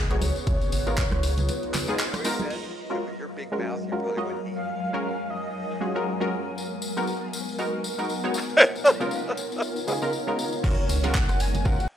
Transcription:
Already playing: analog synth pad B3 F#4 G#4, soft synth lead G#4, ambient pad G#4 B4 F#5
0.10 sub bass B1, synth stab G#3 B3 D#4 F#4 C#5, closed hi-hat
0.21 sub bass C#2, soft synth lead C#5, open hi-hat, tambourine, muted conga, high conga
0.36 closed hi-hat, tambourine
0.47 sub bass C#2, analog synth pad D#4 F4, ambient pad F4, kick, closed hi-hat, tambourine, muted conga
0.61 closed hi-hat, tambourine
0.72 sub bass G#1, open hi-hat, tambourine, low conga
0.81 ambient pad D#5
0.86 synth stab G#3 B3 D#4 F4 A#4, closed hi-hat, tambourine, muted conga, high conga
0.98 kick, clap, closed hi-hat, tambourine
1.11 sub bass C#2, cross-stick, closed hi-hat, muted conga
1.23 open hi-hat, tambourine
1.37 closed hi-hat, tambourine, high conga, low conga
1.49 closed hi-hat, tambourine, muted conga
1.63 closed hi-hat
1.74 clap, open hi-hat, tambourine, muted conga, low conga
1.88 synth stab G#3 B3 D#4 F4 G#4, tambourine
1.99 clap, closed hi-hat, tambourine
2.14 cross-stick, closed hi-hat, tambourine, muted conga
2.24 synth stab G#3 B3 D#4 F4 A#4, open hi-hat, tambourine
2.39 closed hi-hat, tambourine, muted conga
2.50 ambient pad F#3, analog synth pad F#3 G#3 A#4 F5, crash
2.84 ambient pad A#4
2.90 synth stab G#3 C#4 F4 F#4 A#4
3.11 ambient pad F5
3.26 ambient pad G#5
3.52 synth stab G#3 C#4 F4 F#4 A#4
3.92 synth stab G#3 C#4 F4 F#4 A#4
4.03 soft synth lead A#4
4.17 synth stab G#3 C#4 F4 F#4 D#5
4.28 soft synth lead A#4
4.54 soft synth lead F5
4.93 synth stab G#3 C#4 F4 F#4 A#4
5.30 soft synth lead D#5
5.80 synth stab G#3 C#4 F4 F#4 G#4
5.95 synth stab G#3 C#4 F4 F#4 A#4
6.20 synth stab G#3 C#4 F4 F#4 A#4
6.57 analog synth pad B3, ambient pad B3, tambourine
6.82 tambourine
6.97 synth stab G#3 B3 D#4 F#4 A#4, tambourine
7.07 ambient pad F#5, tambourine
7.33 tambourine
7.49 tambourine
7.58 synth stab G#3 B3 D#4 F#4 A#4, tambourine
7.84 tambourine
7.98 synth stab G#3 B3 D#4 F#4 A#4, tambourine
8.09 tambourine
8.24 synth stab G#3 B3 D#4 F#4 C#5
8.34 tambourine
8.50 tambourine
8.61 analog synth pad B3 D#4 F4 C#5, tambourine
8.71 ambient pad D#4
8.75 tambourine
8.85 tambourine
9.00 synth stab C#3 G#3 B3 D#4 F4 A#4, tambourine
9.08 ambient pad C#5, tambourine
9.37 tambourine
9.52 ambient pad D#5, tambourine
9.62 tambourine
9.76 tambourine
9.87 synth stab C#3 G#3 B3 D#4 F4 G#4, tambourine
10.02 synth stab C#3 G#3 B3 D#4 F4 A#4, tambourine
10.13 tambourine
10.27 synth stab C#3 G#3 B3 D#4 F4 A#4
10.39 tambourine
10.53 tambourine
10.63 sub bass F#1, ambient pad F#3, synth stab G#3 C#4 F4 F#4 A#4, analog synth pad G#3 A#4 G#5, soft synth lead C#5, kick, crash, tambourine
10.89 sub bass C#2, open hi-hat, tambourine, low conga
11.03 synth stab G#3 C#4 F4 F#4 A#4, soft synth lead F#5, closed hi-hat, tambourine, high conga
11.15 kick, clap, tambourine
11.28 sub bass F#1, ambient pad G#5, cross-stick, closed hi-hat, tambourine
11.40 soft synth lead G#5, open hi-hat, tambourine
11.54 closed hi-hat, tambourine, high conga, low conga
11.65 synth stab G#3 C#4 F4 F#4 A#4, soft synth lead F#5, kick, tambourine
11.80 closed hi-hat, tambourine

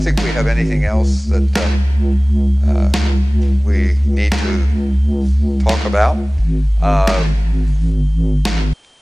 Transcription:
Already playing: wobble bass G#1
0.18 snare
0.86 wobble bass C#2
1.55 snare
2.94 snare
4.32 snare
5.69 snare
6.38 wobble bass G#1
7.07 snare
8.45 snare

